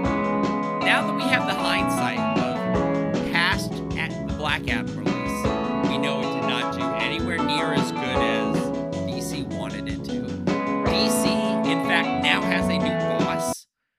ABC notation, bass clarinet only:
X:1
M:7/4
L:1/16
Q:1/4=155
K:Alyd
V:1 name="Bass clarinet"
G,8 B,2 G,2 B,2 B,2 C4 B,2 A,2 B,2 F,2 | E,4 z16 z4 G,4 | A,8 C2 A,2 C2 C2 E4 =D2 C2 E2 B,2 | A,4 z16 z4 G,4 |
A,8 C2 A,2 B,2 B, G, F,4 E,4 B,4 |]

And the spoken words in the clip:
now that we have the hindsight of past at the Black Adam release, we know it did not do anywhere near as good as DC wanted it to. right. DC, in fact, now has a new boss.